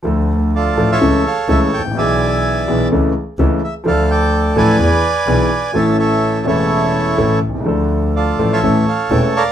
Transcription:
<<
  \new Staff \with { instrumentName = "Bandoneon" } { \time 4/4 \key d \minor \tempo 4 = 126 << { r4 d''8. e''8. f''8 e''8 g''8 | gis''4. r2 e''8 | f''8 g''4 gis''2~ gis''8 | a''8 e''4 cis''2 r8 |
r4 d''8. e''8. f''8 g''8 f''8 | } \\ { r4 <f' a'>8. <a' cis''>2 r16 | <d'' e''>2 r2 | <a' d''>8 d''4 <b' d''>2~ <b' d''>8 | <cis'' e''>8 <a' cis''>4 <e' a'>2 r8 |
r4 <f' a'>8. <a' cis''>4.~ <a' cis''>16 <bes' d''>8 | } >> }
  \new Staff \with { instrumentName = "Grand piano" } { \clef bass \time 4/4 \key d \minor <d, d f a d' a'>4. <a,, a, f a d' a'>8 <cis, cis e a cis' a'>8 r8 <cis, cis e a cis' a'>8 r32 gis,,32 a,,32 bes,,32 | <b,, b, e b d' gis'>4. <b,, b, e b d' gis'>8 <cis, cis e a cis' a'>8 r8 <cis, cis e a cis' a'>8 r8 | <d, d f a d' a'>4. <a,, a, f a d' a'>8 <e, e b d' gis'>8 r8 <b,, b, e b d' gis'>8 r8 | <a,, a, e a cis' a'>4. <e,, e, e a cis' a'>4. <a,, a, e a cis' a'>8 r32 b,,32 c,32 cis,32 |
<d, d f a d' a'>4. <a,, a, f a d' a'>8 <a,, a, e a cis' a'>8 r8 <e,, e, e a cis' a'>8 r8 | }
  \new Staff \with { instrumentName = "Double bass" } { \clef bass \time 4/4 \key d \minor d,4. a,,8 cis,8 r8 cis,8 a,,8 | b,,4. b,,8 cis,8 r8 cis,8 r8 | d,4. a,,8 e,8 r8 b,,8 r8 | a,,4. e,,4. a,,8 c,8 |
d,4. a,,8 a,,8 r8 e,,8 r8 | }
>>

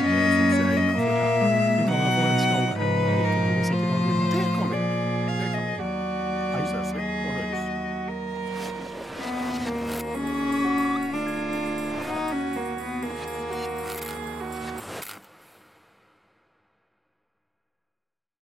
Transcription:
<<
  \new Staff \with { instrumentName = "Cello" } { \time 3/4 \key ees \minor \tempo 4 = 63 ees''8 des''16 ees''16 fes''4 fis''4 | ces''8 bes'8 c''4 d''8 f''16 ees''16 | d''4 ees''4. r8 | ges'2 aes'4 |
ges'2. | }
  \new Staff \with { instrumentName = "Cello" } { \time 3/4 \key ees \minor bes4 bes4 dis'4 | ees'4 f'8 f'8 aes'4 | ges'4 aes'8 ges'8 bes'4 | r4 aes'8 ges'8 f'4 |
ges'4 aes'8 ges'8 aes'8 ges'8 | }
  \new Staff \with { instrumentName = "Cello" } { \time 3/4 \key ees \minor des'4 bes8 aes8 fis4 | f2 f4 | ges2~ ges8 r8 | ces'8 bes8 des'4 d'4 |
ees'16 des'16 bes16 ces'16 bes4. r8 | }
  \new Staff \with { instrumentName = "Cello" } { \clef bass \time 3/4 \key ees \minor ges,4 bes,4 b,4 | aes,4 a,4 bes,4 | ees,2. | ees,2 d,4 |
ees,2. | }
>>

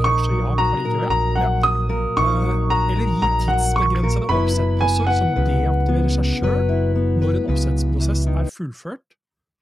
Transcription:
<<
  \new Staff \with { instrumentName = "Upright piano" } { \time 4/4 \key dis \phrygian \tempo 4 = 113 cis'''4 ais''4 ais''8 fis''8 dis'''4 | cis'''4 ais''4 ais''8 fis''8 cis'''4 | b''4 gis''8 fis''2~ fis''8~ | fis''2. r4 | }
  \new Staff \with { instrumentName = "Steel-string acoustic guitar" } { \time 4/4 \key dis \phrygian << { <dis' ais'>4 fis'8 ais'2 ais'8 | dis'4 fis'8 ais'2 ais'8 | <b e' b'>8 e'4 b'8 b'2 | b'8 e'4 b'8 b'2 | } \\ { ais,8 fis4 ais,4 fis4 ais,8~ | ais,8 fis4 ais,4 fis4 ais,8 | fis4 b4 cis4 b4 | fis4 b4 cis4 e8 dis8 | } >> }
  \new Staff \with { instrumentName = "Picked electric bass" } { \clef bass \time 4/4 \key dis \phrygian ais,,4. r8 ais,,2 | ais,,2 ais,,2 | fis,,2 cis,2 | fis,,2 cis,2 | }
>>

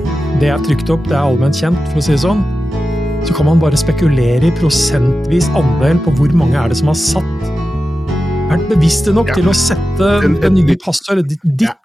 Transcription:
<<
  \new Staff \with { instrumentName = "Steel-string acoustic guitar" } { \time 4/4 \key d \lydian \tempo 4 = 90 <d e a e' fis'>8. <a e' fis'>8. <e a e' fis'>4 <e a e' fis'>8 <e a e' fis'>16 <a e' fis'>8. | <a cis' e' gis'>8. <cis' e' gis'>8. <a cis' e' gis'>4 <a cis' e' gis'>8 <a cis' e' gis'>16 <cis' e' gis'>8. | <d e a e' fis'>8. <a e' fis'>8. <e a e' fis'>4 <e a e' fis'>8 <e a e' fis'>16 <a e' fis'>8. | <fis, cis fis a fis' gis'>8. <fis a fis' gis'>8. <fis a fis' gis'>8 <e gis b e' fis'>8 <gis b e' fis'>8 <gis b e' fis'>16 <b e' fis'>8. | }
  \new Staff \with { instrumentName = "Fingered electric bass" } { \clef bass \time 4/4 \key d \lydian d,4 a,,8 fis,4 d,8 a,,8 b,,8 | a,,4 e,8 gis,,4 a,,8 b,,8 a,,8 | d,4 a,,8 e,4 d,8 a,,8 d,8 | fis,,4 cis,8 fis,,8 e,,8 fis,,8 e,,8 fis,,8 | }
>>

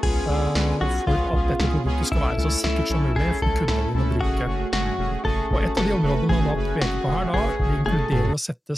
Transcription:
<<
  \new Staff \with { instrumentName = "Clean electric guitar" } { \time 4/4 \key fis \minor \tempo 4 = 115 gis'4. fis'8 eis'4. r8 | e'4 e'4 gis'8 a'4 r8 | fis'4 fis'4 a'4 a'4 | gis'4 fis'4 gis'4 a'4 | }
  \new Staff \with { instrumentName = "Analog polysynth" } { \time 4/4 \key fis \minor <b cis' eis' gis'>8 <b cis' eis' gis'>8 <b cis' eis' b'>8 <b cis' eis' gis'>8 <b cis' eis' gis'>8 <b cis' eis' gis'>8 <b cis' eis' gis'>8 <b cis' eis' gis'>8 | <a cis' e' a'>8 <a cis' e' a'>8 <a cis' e' a'>8 <a cis' e' a'>8 <a cis' e' a'>8 <a cis' e' a'>8 <a cis' e' a'>8 <a cis' e' a'>8 | <a cis' fis' gis'>8 <a cis' fis' gis'>8 <a cis' fis' gis'>8 <a cis' fis' gis'>8 <a cis' fis' gis'>8 <a cis' fis' gis'>8 <a cis' fis' b'>8 <a cis' fis' b'>8 | <a cis' fis' gis'>8 <a cis' fis' b'>8 <a cis' fis' gis'>8 <a cis' fis' gis'>8 <a cis' fis' b'>8 <a cis' fis' gis'>8 <a cis' fis' gis'>8 <a cis' fis' gis'>8 | }
  \new Staff \with { instrumentName = "Analog synth bass" } { \clef bass \time 4/4 \key fis \minor cis,8 cis,8 cis,8 b,,8 cis,8 cis,8 cis,8 cis,8 | cis,8 cis,8 cis,8 b,,8 cis,8 cis,8 cis,8 cis,8 | fis,,8 fis,,8 fis,,8 e,,8 fis,,8 fis,,8 fis,,8 fis,,8 | fis,,8 fis,,8 fis,,8 e,,8 fis,,8 fis,,8 fis,,8 fis,,8 | }
  \new DrumStaff \with { instrumentName = "Drums" } \drummode { \time 4/4 <cymc bd>4 sn4 bd8 bd8 sn4 | bd4 sn4 bd8 bd8 sn4 | bd4 sn4 bd8 bd8 sn4 | bd4 sn4 bd8 bd8 tommh8 toml16 tomfh16 | }
>>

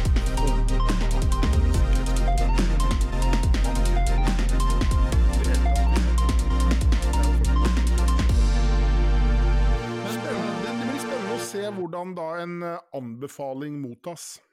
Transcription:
<<
  \new Staff \with { instrumentName = "Soft synth lead" } { \time 4/4 \key g \minor \tempo 4 = 142 r8. bes''16 bes''16 r8 c'''16 c'''16 r8. c'''16 c'''16 r8 | r4 r16 f''16 f''16 bes''16 r8 c'''16 r8. bes''8~ | bes''4 r16 f''16 r16 g''16 r8. c'''4 r16 | r4 r16 f''16 f''16 bes''16 r8 c'''16 r8 c'''16 c'''16 r16 |
r8. bes''16 bes''16 r8 c'''16 r4 c'''16 c'''16 r8 | r1 | r1 | }
  \new Staff \with { instrumentName = "Supersaw synth" } { \time 4/4 \key g \minor <c' g' bes' ees'' g''>8. <c' g' bes' ees'' g''>8 r16 <c' g' bes' ees'' bes''>4~ <c' g' bes' ees'' bes''>16 <c' g' bes' ees'' g''>8 <c' g' bes' ees'' bes''>8. | <c' f' bes' ees'' g''>8. <c' f' bes' ees'' g''>8 r16 <c' f' bes' ees'' a''>4.~ <c' f' bes' ees'' a''>16 <c' f' bes' ees'' a''>8. | <c' f' bes' ees'' g''>8. <c' f' bes' ees'' g''>8 r16 <c' f' bes' ees'' a''>4.~ <c' f' bes' ees'' a''>16 <c' f' bes' ees'' a''>8. | <c' f' bes' d'' a''>8. <c' f' bes' d'' a''>8 r16 <c' f' bes' d'' bes''>4.~ <c' f' bes' d'' bes''>16 <c' f' bes' d'' bes''>8. |
<c' f' bes' d'' a''>8. <c' f' bes' d'' a''>8 r16 <c' f' bes' d'' bes''>4~ <c' f' bes' d'' bes''>16 <c' f' bes' d'' a''>8 <c' f' bes' d'' bes''>16 <bes f' a' d'' g''>8~ | <bes f' a' d'' g''>1~ | <bes f' a' d'' g''>1 | }
  \new Staff \with { instrumentName = "Ambient pad" } { \time 4/4 \key g \minor << { <ees g'>1~ | <ees g'>1~ | <ees g'>1 | <c d'>1~ |
<c d'>2.~ <c d'>8 <bes, f' a'>8~ | <bes, f' a'>1~ | <bes, f' a'>1 | } \\ { c'1 | bes1~ | bes1 | r1 |
r1 | r1 | r1 | } >> }
  \new Staff \with { instrumentName = "Sub bass" } { \clef bass \time 4/4 \key g \minor ees,,8. ees,,8. ees,,4~ ees,,16 ees,,8 ees,8. | f,,8. f,,8. f,,4.~ f,,16 f,,8. | f,,8. f,,8. f,,4.~ f,,16 f,,8. | bes,,8. bes,,8. bes,,4.~ bes,,16 bes,,8. |
bes,,8. bes,,8. bes,,4~ bes,,16 bes,,8 bes,,16 g,,8~ | g,,2. r4 | r1 | }
  \new DrumStaff \with { instrumentName = "Drums" } \drummode { \time 4/4 <hh bd>16 sn16 hh16 hh16 hh8 hh8 <hh sn>16 sn16 hh16 <hh bd>16 hh16 <bd sn>16 <hh bd>8 | <hh bd>8 hh16 hh16 hh8 hh8 <hh sn>8 hh16 <hh bd sn>16 hh8 hh16 sn16 | <hh bd>16 sn16 hh16 hh16 hh8 hh8 <hh sn>16 sn16 hh16 hh16 hh16 <bd sn>16 <hh bd>8 | <hh bd>8 hh16 hh16 hh8 hh8 <hh sn>8 hh16 <hh bd sn>16 hh8 hh16 sn16 |
<hh bd>16 sn16 hh16 hh16 hh8 hh8 <hh sn>16 sn16 hh16 hh16 hh16 <bd sn>16 <cymc bd>8 | r4 r4 r4 r4 | r4 r4 r4 r4 | }
>>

